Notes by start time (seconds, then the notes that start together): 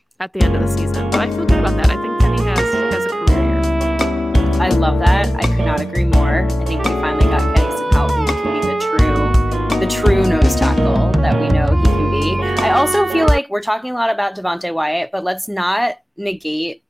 0.40 F#1 G#3 A#3 C#4 F4 G#4 C#5, kick, closed hi-hat, muted conga
0.60 muted clean electric guitar stroke, high conga
0.77 muted clean electric guitar stroke, closed hi-hat
0.94 A#3 F4 G#4 C#5, closed hi-hat
1.12 G#3 A#3 C#4 D#4, muted clean electric guitar stroke, cross-stick, closed hi-hat, muted conga
1.32 muted clean electric guitar stroke, closed hi-hat
1.48 G#1 G#3 A#3 C#4 D#4 F4 G#4 C#5, kick, closed hi-hat, muted conga, high conga, low conga
1.67 muted clean electric guitar stroke, closed hi-hat
1.84 kick, closed hi-hat, muted conga
1.88 F4
2.03 muted clean electric guitar stroke
2.20 A#1 A#3 F4 G#4 C#5, kick, closed hi-hat, high conga
2.37 G#4, muted clean electric guitar stroke, closed hi-hat
2.55 A#4, muted clean electric guitar stroke, cross-stick, closed hi-hat, high conga
2.73 A#3 F4 G#4 C#5, high conga
2.91 muted clean electric guitar stroke, closed hi-hat, muted conga, low conga
3.09 G#4, muted clean electric guitar stroke, closed hi-hat
3.26 C#2 G3 B3 C#4 D#4 E4 G4 C#5, kick, closed hi-hat, muted conga
3.34 E4
3.45 muted clean electric guitar stroke, high conga
3.62 muted clean electric guitar stroke, closed hi-hat, muted conga
3.81 B3 E4 G4 C#5, closed hi-hat
3.98 G3 B3 C#4 E4, muted clean electric guitar stroke, cross-stick, closed hi-hat
4.17 muted clean electric guitar stroke
4.34 C#2 G3 B3 C#4 E4 G4 C#5, kick, closed hi-hat, high conga, low conga
4.52 muted clean electric guitar stroke, cross-stick, closed hi-hat
4.68 C2 A3 A#3 D4 E4, muted clean electric guitar stroke, closed hi-hat
4.89 muted clean electric guitar stroke
5.06 C2 A#3 E4 A4 D5, kick, closed hi-hat, muted conga, high conga
5.24 muted clean electric guitar stroke, closed hi-hat
5.41 A#1, muted clean electric guitar stroke, cross-stick, closed hi-hat, high conga
5.59 A#3 E4 A4 D5, high conga
5.77 muted clean electric guitar stroke, closed hi-hat, muted conga, low conga
5.95 C2, muted clean electric guitar stroke, closed hi-hat
6.12 B1 A3 C#4 D4 E4 A4 C#5, kick, closed hi-hat, muted conga
6.31 muted clean electric guitar stroke, high conga
6.49 muted clean electric guitar stroke, closed hi-hat, muted conga
6.66 D4 E4 A4 C#5, closed hi-hat
6.79 G4
6.84 A3 C#4 D4 F#4 G#4, muted clean electric guitar stroke, cross-stick, closed hi-hat, muted conga
7.02 muted clean electric guitar stroke
7.19 C#2 A3 C#4 D4 E4 A4 C#5, kick, closed hi-hat, muted conga, high conga, low conga
7.38 A4, muted clean electric guitar stroke, cross-stick, closed hi-hat
7.56 D4 E4 A4 B4 C#5, kick, closed hi-hat
7.75 muted clean electric guitar stroke
7.91 D2 D4 E4 A4 C#5, kick, closed hi-hat, muted conga, high conga
8.09 G#4, muted clean electric guitar stroke, closed hi-hat
8.27 muted clean electric guitar stroke, cross-stick, closed hi-hat, high conga
8.45 D4 E4 A4 C#5, high conga
8.62 muted clean electric guitar stroke, closed hi-hat, low conga
8.80 A4, muted clean electric guitar stroke, closed hi-hat
8.97 G#1 A#3 B3 D#4 F#4 B4 D#5, kick, closed hi-hat, muted conga
9.16 muted clean electric guitar stroke, closed hi-hat, high conga
9.34 muted clean electric guitar stroke, kick, closed hi-hat, muted conga
9.52 D#4 F4 F#4 B4 D#5, closed hi-hat
9.69 A#3 B3 D#4 F#4, muted clean electric guitar stroke, cross-stick, closed hi-hat, muted conga
9.88 muted clean electric guitar stroke
10.05 G#1 A#3 B3 D#4 F#4 B4 D#5, kick, closed hi-hat, muted conga, high conga, low conga
10.23 muted clean electric guitar stroke, closed hi-hat
10.41 C#2 A#3 B3 D#4 F4, kick, snare
10.59 C#2, muted clean electric guitar stroke, snare
10.77 B1 B3 F4 A#4 D#5, high tom, muted conga, high conga
10.95 A#1, muted clean electric guitar stroke, high tom
11.13 C#2, muted clean electric guitar stroke, mid tom, high conga
11.18 C#4
11.30 B3 F4 A#4 D#5, mid tom, high conga
11.49 B1, muted clean electric guitar stroke, floor tom, muted conga, low conga
11.67 C#2, muted clean electric guitar stroke, floor tom
11.72 F4
11.83 F#1 G#3 A3 A#3 C#4 F4 G#4 F5, kick, closed hi-hat
11.87 A#3 C#5
12.03 muted clean electric guitar stroke
12.21 muted clean electric guitar stroke, closed hi-hat
12.39 A#3 F4 F#4 G#4 C#5
12.56 A#3 F4 F#4 G#4 D#5, cross-stick, closed hi-hat
12.93 muted clean electric guitar stroke, closed hi-hat
13.10 A#3 F4 G#4 C#5
13.23 A4
13.28 A#4, muted clean electric guitar stroke, kick, closed hi-hat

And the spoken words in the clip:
at the end of the season. But I feel good about that. I think Kenny has has a career year. I love that. I could not agree more. I think we finally got Kenny some help and he can be the true the true nose tackle that we know he can be. I also feel like we're talking a lot about Devonte Wyatt, but let's not negate